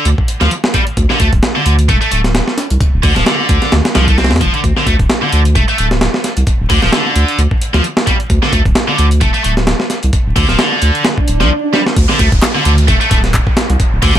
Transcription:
0.05 sub bass D2, closed hi-hat
0.18 kick
0.28 closed hi-hat
0.41 sub bass D2, distorted electric guitar F3, snare, closed hi-hat
0.51 closed hi-hat
0.64 snare
0.74 distorted electric guitar G3, kick, closed hi-hat
0.87 closed hi-hat
0.97 sub bass D2, kick, closed hi-hat
1.10 distorted electric guitar D3, snare
1.20 sub bass D2, distorted electric guitar A3, kick, closed hi-hat
1.33 sub bass D1, kick, closed hi-hat
1.43 snare, closed hi-hat
1.56 distorted electric guitar D3
1.66 sub bass D2, distorted electric guitar D3, closed hi-hat
1.79 closed hi-hat
1.89 sub bass D1, distorted electric guitar A3, kick, closed hi-hat
2.01 distorted electric guitar A3, closed hi-hat
2.11 sub bass D1, distorted electric guitar A3, closed hi-hat
2.24 snare, closed hi-hat
2.35 snare, closed hi-hat
2.47 snare
2.58 snare, closed hi-hat
2.70 sub bass C2, closed hi-hat
2.80 sub bass D1, kick, closed hi-hat
2.94 sub bass D1
3.03 sub bass D2, distorted electric guitar D3, kick, closed hi-hat, open hi-hat
3.16 sub bass D1, distorted electric guitar F3, snare, closed hi-hat
3.26 distorted electric guitar D3, snare, closed hi-hat
3.49 sub bass D2, kick, closed hi-hat
3.62 snare, closed hi-hat
3.72 sub bass D2, snare, closed hi-hat
3.85 snare, closed hi-hat
3.95 sub bass C2, distorted electric guitar F3, snare, closed hi-hat
4.08 distorted electric guitar A3, kick, closed hi-hat
4.18 distorted electric guitar C4, snare, closed hi-hat
4.24 snare, closed hi-hat
4.31 sub bass F2, snare, closed hi-hat
4.36 snare, closed hi-hat
4.41 sub bass D1, distorted electric guitar F3, kick, closed hi-hat
4.54 distorted electric guitar D3, closed hi-hat
4.64 sub bass D2, kick, closed hi-hat
4.77 distorted electric guitar D3, snare
4.87 sub bass D2, distorted electric guitar A3, kick, closed hi-hat
4.99 sub bass D1, kick, closed hi-hat
5.10 snare, closed hi-hat
5.22 distorted electric guitar D3
5.33 sub bass D2, distorted electric guitar D3, closed hi-hat
5.45 closed hi-hat
5.55 sub bass D1, distorted electric guitar A3, kick, closed hi-hat
5.68 distorted electric guitar A3, closed hi-hat
5.78 sub bass D1, distorted electric guitar A3, closed hi-hat
5.91 snare, closed hi-hat
6.01 snare, closed hi-hat
6.14 snare
6.24 snare, closed hi-hat
6.37 sub bass C2, closed hi-hat
6.47 sub bass D1, kick, closed hi-hat
6.60 sub bass D1
6.70 sub bass D2, distorted electric guitar D3, kick, closed hi-hat, open hi-hat
6.82 sub bass D1, distorted electric guitar F3, snare, closed hi-hat
6.92 distorted electric guitar D3, snare, closed hi-hat
7.16 sub bass D2, closed hi-hat
7.28 closed hi-hat
7.38 sub bass D2, closed hi-hat
7.51 kick
7.61 closed hi-hat
7.74 sub bass D2, distorted electric guitar F3, snare, closed hi-hat
7.84 closed hi-hat
7.97 snare
8.07 distorted electric guitar G3, kick, closed hi-hat
8.20 closed hi-hat
8.30 sub bass D2, kick, closed hi-hat
8.43 distorted electric guitar D3, snare
8.52 sub bass D2, distorted electric guitar A3, kick, closed hi-hat
8.66 sub bass D1, kick, closed hi-hat
8.75 snare, closed hi-hat
8.88 distorted electric guitar D3
8.98 sub bass D2, distorted electric guitar D3, closed hi-hat
9.11 closed hi-hat
9.21 sub bass D1, distorted electric guitar A3, kick, closed hi-hat
9.34 distorted electric guitar A3, closed hi-hat
9.44 sub bass D1, distorted electric guitar A3, closed hi-hat
9.57 snare, closed hi-hat
9.67 snare, closed hi-hat
9.80 snare
9.90 snare, closed hi-hat
10.03 sub bass C2, closed hi-hat
10.13 sub bass D1, kick, closed hi-hat
10.26 sub bass D1
10.36 sub bass D2, distorted electric guitar D3, kick, closed hi-hat, open hi-hat
10.49 sub bass D1, distorted electric guitar F3, snare, closed hi-hat
10.59 distorted electric guitar D3, snare, closed hi-hat
10.82 sub bass D2, closed hi-hat
10.95 closed hi-hat
11.05 snare, closed hi-hat, swell
11.18 kick
11.28 sub bass D1, closed hi-hat
11.40 sub bass C2, distorted electric guitar F3, snare, closed hi-hat
11.74 distorted electric guitar G3, snare
11.86 snare
11.96 sub bass D2, kick, closed hi-hat, downlifter
12.09 distorted electric guitar D3, snare
12.19 sub bass D2, distorted electric guitar A3, kick, closed hi-hat
12.32 sub bass D1, kick, closed hi-hat
12.42 snare, clap, closed hi-hat
12.55 distorted electric guitar D3
12.65 sub bass D2, distorted electric guitar D3, closed hi-hat
12.78 closed hi-hat
12.88 sub bass D1, distorted electric guitar A3, kick, closed hi-hat
13.01 distorted electric guitar A3, closed hi-hat
13.11 sub bass D1, distorted electric guitar A3, kick, closed hi-hat
13.24 snare, closed hi-hat
13.34 kick, clap, closed hi-hat
13.47 kick
13.57 snare, closed hi-hat
13.70 sub bass C2, closed hi-hat
13.80 sub bass D1, kick, closed hi-hat
13.93 sub bass D1
14.02 sub bass D2, distorted electric guitar D3, kick, closed hi-hat, open hi-hat
14.15 sub bass D1, distorted electric guitar F3, snare, closed hi-hat

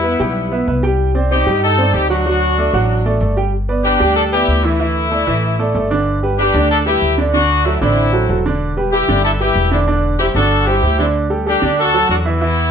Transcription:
Already playing: upright bass E2, horn section B3 E4
0.03 grand piano B3 B4 E5
0.20 upright bass B1, grand piano G3 G4 G5
0.52 grand piano B3 B4 E5
0.67 upright bass C2, grand piano B3 B4 E5
0.83 grand piano G3 G4 G5
1.15 grand piano C4 C5 D5
1.31 grand piano C4 C5 D5, horn section D#4 G4
1.46 upright bass G2, grand piano G3 G4 G5
1.64 horn section D#4 A4
1.78 grand piano C4 C5 D5
1.94 upright bass D2, horn section D#4 G4
2.10 grand piano F#3 F#4 F#5, horn section D4 F#4
2.26 grand piano F#3 F#4 F#5
2.58 grand piano A3 A4 D5
2.73 upright bass A1, grand piano F#3 F#4 F#5
3.05 grand piano A3 A4 D5
3.21 upright bass G1, grand piano A3 A4 D5
3.37 grand piano G3 G4 G5
3.69 grand piano B3 B4 D5
3.85 grand piano B3 B4 D5, horn section D4 G4
4.00 upright bass D2, grand piano G3 G4 G5
4.17 horn section D4 A4
4.32 grand piano B3 B4 D5, horn section E4 G4
4.48 upright bass D2
4.64 grand piano E3 E4 E5, horn section A3 E4
4.80 grand piano E3 E4 E5
5.11 grand piano A3 A4 D5
5.27 upright bass A1, grand piano E3 E4 E5
5.59 grand piano A3 A4 D5
5.75 upright bass G1, grand piano A3 A4 D5
5.91 grand piano D3 D4 D5
6.23 grand piano G3 G4 B4
6.39 grand piano G3 G4 B4, horn section D4 G4
6.54 upright bass D2, grand piano D3 D4 D5
6.71 horn section D4 A4
6.86 grand piano G3 G4 B4, horn section E4 G4
7.02 upright bass D2
7.18 grand piano D3 D4 D5
7.34 grand piano D3 D4 D5, horn section D4 F#4
7.66 grand piano F#3 F#4 A4, horn section A3 E4
7.81 upright bass A1, grand piano D3 D4 D5, horn section C4 E4
8.13 grand piano F#3 F#4 A4
8.29 upright bass E1, grand piano F#3 F#4 A4
8.46 grand piano D3 D4 D5
8.77 grand piano G3 G4 B4
8.93 grand piano G3 G4 B4, horn section E4 G4
9.08 upright bass G1, grand piano D3 D4 D5
9.25 horn section E4 A4
9.40 grand piano G3 G4 B4, horn section E4 G4
9.55 upright bass E1
9.71 grand piano D3 D4 D5, horn section C4 E4
9.87 grand piano D3 D4 D5
10.19 grand piano G3 G4 C5, horn section E4 G4
10.35 upright bass G1, grand piano D3 D4 D5, horn section F#4 A4
10.67 grand piano G3 G4 C5, horn section E4 G4
10.82 upright bass D2, grand piano G3 G4 C5
10.99 grand piano D3 D4 D5, horn section C4 E4
11.30 grand piano G3 G4 A4
11.46 grand piano G3 G4 A4, horn section D4 G4
11.62 upright bass D2, grand piano D3 D4 D5
11.79 horn section F#4 A4
11.94 grand piano F#3 F#4 A4
12.09 upright bass E2, horn section D4 F#4
12.25 grand piano E3 E4 E5, horn section B3 E4
12.41 grand piano E3 E4 E5

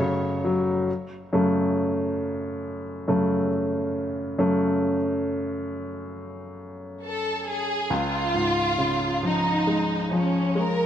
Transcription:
Already playing: grand piano F#1 F#2 F#3 A3
0.00 grand piano C#3
0.45 grand piano F#3
1.33 grand piano F#2 C#3 A3
3.08 grand piano F#2 C#3 A3
4.39 grand piano F#2 C#3 A3
7.03 violin section A4
7.48 violin section G#4
7.90 grand piano C#2, violin section F4
8.34 grand piano G#2
8.78 grand piano C#3
9.23 grand piano F3, violin section D#4
9.67 grand piano G#3
10.11 grand piano F3, violin section C#4
10.55 grand piano G#3, violin section A#4

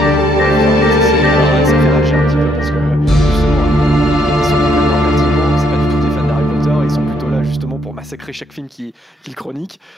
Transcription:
Already playing: double bass section D2, cello section D3, harp D3 F3 D4 D5, viola section G3 G4, clarinet D5
0.00 timpani D3, french horn section G3, harp G4, oboe G4, violin section A4 A5, flute A#6
0.20 harp G5
0.35 timpani D3
0.39 timpani D3, viola section A3, oboe G4, clarinet C5, flute A#6
0.51 timpani D3
0.60 timpani D3, harp D5
0.68 timpani D3
0.78 timpani D3, viola section A#3, oboe G4, clarinet A#4, flute A#6
0.86 timpani D3
0.95 timpani D3
1.02 timpani D3, harp D4
1.12 timpani D3
1.21 timpani D3, harp A#3, viola section C4, oboe G4, clarinet D5, flute A#6
1.30 timpani D3
1.40 timpani D3
1.45 timpani D3, harp D4
1.58 timpani D3
1.65 timpani D3, viola section A#3, oboe G4, clarinet C5, flute A#6
1.76 timpani D3
1.84 timpani D3
1.90 harp G5
1.94 timpani D3
2.03 timpani D3
2.11 timpani D3, viola section A#3 D4, oboe G4, clarinet A#4, flute A#6
2.22 timpani D3
2.32 timpani D3, harp D5
2.42 timpani D3
2.52 timpani D3
2.59 timpani D3, oboe G4, harp A4, flute A#6
2.72 timpani D3
2.82 timpani D3, harp D4
2.92 timpani D3
3.06 double bass section D2, timpani D3, cello section D3, harp D3, viola section A3 D4, clarinet D4, french horn section F4, violin section F4 F5, oboe A4, flute D6, concert bass drum, crash
3.13 timpani D3, harp D4
3.19 timpani D3, harp F4
3.26 timpani D3, harp A4
3.33 timpani D3, harp F5
3.39 timpani D3
3.45 timpani D3
3.52 timpani D3
3.59 timpani D3
3.66 timpani D3
3.72 timpani D3
3.79 timpani D3
3.86 timpani D3
3.92 timpani D3
3.98 timpani D3
4.06 timpani D3
4.12 timpani D3
4.19 timpani D3
4.26 timpani D3
4.33 timpani D3
4.40 timpani D3
4.46 timpani D3
4.53 timpani D3
4.59 timpani D3
4.67 timpani D3
4.73 timpani D3
4.79 timpani D3
4.85 timpani D3
4.92 timpani D3
4.99 timpani D3
5.06 timpani D3
5.13 timpani D3
5.20 timpani D3
5.27 timpani D3
5.34 timpani D3
5.41 timpani D3
5.48 timpani D3
5.54 timpani D3
5.61 timpani D3
5.67 timpani D3
5.74 timpani D3
5.80 timpani D3
5.88 timpani D3
5.94 timpani D3
6.01 timpani D3
6.08 timpani D3
6.15 timpani D3
6.22 timpani D3
6.28 timpani D3
6.35 timpani D3
6.42 timpani D3
6.49 timpani D3
6.56 timpani D3
6.63 timpani D3
6.70 timpani D3
6.76 timpani D3
6.83 timpani D3
6.90 timpani D3
6.97 timpani D3
7.03 timpani D3
7.10 timpani D3
7.16 timpani D3
7.23 timpani D3

